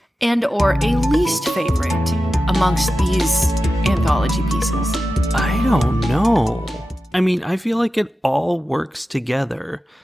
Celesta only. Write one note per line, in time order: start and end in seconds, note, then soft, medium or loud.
0.60 0.78 A5 medium
0.82 1.00 G#5 medium
1.04 1.21 A5 medium
1.25 1.43 B5 medium
1.47 1.87 C#6 medium
1.90 2.31 A5 medium
2.34 2.52 A5 medium
2.56 2.74 G#5 medium
2.77 2.95 A5 medium
2.99 3.17 B5 medium
3.21 3.82 A5 loud
3.86 4.04 C#6 medium
4.08 4.26 D6 medium
4.29 4.47 B5 medium
4.51 4.69 C#6 medium
4.73 4.91 D6 medium
4.94 5.35 E6 loud
5.38 5.79 D6 medium
5.81 5.99 D6 medium
6.03 6.21 G#5 medium
6.25 6.43 A5 medium
6.47 6.65 B5 medium
6.68 7.30 A5 medium
7.34 7.52 C#6 medium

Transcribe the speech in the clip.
and or a least favorite amongst these anthology pieces? I don't know. I mean, I feel like it all works together.